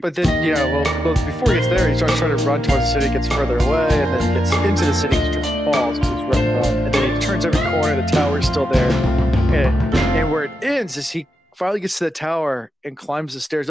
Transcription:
0.22 D#2 D#3 A#3 D#4 G4, kick, closed hi-hat
0.28 D#5
0.53 A#3 D#4 G4, closed hi-hat
0.58 D5
0.83 D#4, cross-stick, closed hi-hat
1.14 A#3 D#4 G4, kick, closed hi-hat
1.46 A#1 D#3 A#3 D#4 G4 C5, kick, closed hi-hat
1.75 A#1 A#3 D#4 G4, closed hi-hat
2.06 D#3 A#3 D#4 G4 A#4, cross-stick, closed hi-hat
2.37 A#3 D#4 G4, closed hi-hat
2.66 A#1 A#2 F3 A#3 D4 F4 F5, kick, closed hi-hat
2.97 A#3 D4 F4, closed hi-hat
3.30 D4, cross-stick, closed hi-hat
3.58 A#3 D4 F4 F5, kick, closed hi-hat
3.74 A#4
3.88 F2 A#2 F3 A#3 D4 F4 G#4, kick, closed hi-hat
4.05 C5
4.19 F2 A#3 D4 F4 F5, closed hi-hat
4.35 A#4
4.49 D3 F3 A#3 D4 F4 G#4, cross-stick, closed hi-hat
4.77 C4 A4
4.82 A#3, closed hi-hat
5.11 D2 D3 F3 A3 F4 D#5, kick, closed hi-hat
5.41 A3 D4 F4 D5, closed hi-hat
5.72 D4, cross-stick, closed hi-hat
6.01 F4, kick, closed hi-hat
6.32 A1 D3 F3 A3 D4 F4, kick, closed hi-hat
6.37 C5
6.61 A1 A3 D4 F4, closed hi-hat
6.92 D3 F3 A3 D4, cross-stick, closed hi-hat
6.96 F4 D5
7.21 A3 F4, closed hi-hat
7.25 A3 D4
7.44 C5
7.53 F2 C3 F3 A3 C4 F4 F5, kick, closed hi-hat
7.83 F3 A3 C4 F4, closed hi-hat
8.12 C4, snare, closed hi-hat
8.42 F4, kick, closed hi-hat
8.73 C2 F2 C3 F3 A3 C4 F4, kick, snare
8.89 snare
9.03 C2 F3 A3 C4 F4, high tom
9.19 high tom
9.33 F3 A3 C4, mid tom
9.38 F4
9.49 mid tom
9.64 A3, floor tom
9.80 floor tom
9.92 F1 F2 C3 A4
9.96 F3 A3 C4 F4 F5, snare

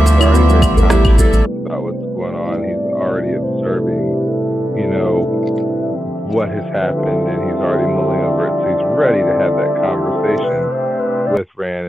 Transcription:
Already playing: D2 C3 F3 G3 E4 G4 D5 E5 C6
0.06 djembe slap, djembe tone, shaker
0.20 F3 E4 G4 C6, claves, shaker
0.34 B3, shaker
0.49 G3, shaker
0.62 A1 A3, kick, claves, shaker
0.77 A4, djembe bass, shaker
0.90 E4 G4, cross-stick, djembe slap, shaker
1.05 kick, djembe tone, claves, shaker
1.18 A4, kick, shaker
1.33 A1, shaker
1.46 C3 A3 D4 G4 B4 E5, closed hi-hat
1.75 C5
1.89 closed hi-hat
2.03 B4, shaker
2.17 closed hi-hat
2.31 D5, shaker
2.43 A2 G3 C4 D4 E4, closed hi-hat, shaker
2.47 B4
2.58 D5, closed hi-hat
2.87 shaker
3.01 closed hi-hat
3.14 closed hi-hat, shaker
3.43 C5, shaker
3.57 closed hi-hat, shaker
3.70 A4, closed hi-hat, shaker
3.85 closed hi-hat
3.99 G4, shaker
4.13 closed hi-hat, shaker
4.27 A4, closed hi-hat, shaker
4.41 closed hi-hat, shaker
4.55 shaker
4.68 A2 G3 C4 D4 E4 B4, closed hi-hat
4.83 closed hi-hat, shaker
5.11 shaker
5.23 A2 G3 C4 D4 E4, closed hi-hat, shaker
5.27 B4
5.39 closed hi-hat, shaker
5.54 shaker
5.68 shaker
5.82 closed hi-hat, shaker
5.95 D3 F3 C4 G4 E5, closed hi-hat, shaker
6.10 closed hi-hat, shaker
6.24 shaker
6.38 closed hi-hat, shaker
6.51 closed hi-hat, shaker
6.66 closed hi-hat, shaker
6.80 B4, shaker
6.91 D3 G3 C4 E4 F4 A4, closed hi-hat, shaker
7.07 A4, closed hi-hat, shaker
7.22 closed hi-hat, shaker
7.36 shaker
7.50 closed hi-hat, shaker
7.64 G4, closed hi-hat, shaker
7.79 shaker
7.92 shaker
8.06 closed hi-hat, shaker
8.19 D5, closed hi-hat, shaker
8.34 closed hi-hat, shaker
8.48 shaker
8.62 closed hi-hat, shaker
8.75 closed hi-hat, shaker
8.90 closed hi-hat, shaker
9.04 shaker
9.17 D3 G3 C4 E4 F4 A4, closed hi-hat, shaker
9.31 closed hi-hat, shaker
9.46 closed hi-hat, shaker
9.60 shaker
9.72 D3 G3 C4 E4 F4, closed hi-hat, shaker
9.76 A4
9.87 G4, closed hi-hat, shaker
10.02 shaker
10.15 A4, shaker
10.30 closed hi-hat, shaker
10.43 C3 A3 D4 B4 C5, closed hi-hat, shaker
10.58 closed hi-hat, shaker
10.71 C5, shaker
10.86 closed hi-hat, shaker
10.99 B4, closed hi-hat, shaker
11.14 closed hi-hat, shaker
11.27 D5, shaker

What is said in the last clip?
He's already very conscientious about what's going on. He's already observing, you know, what has happened, and he's already mulling over it. So he's ready to have that conversation with Rand.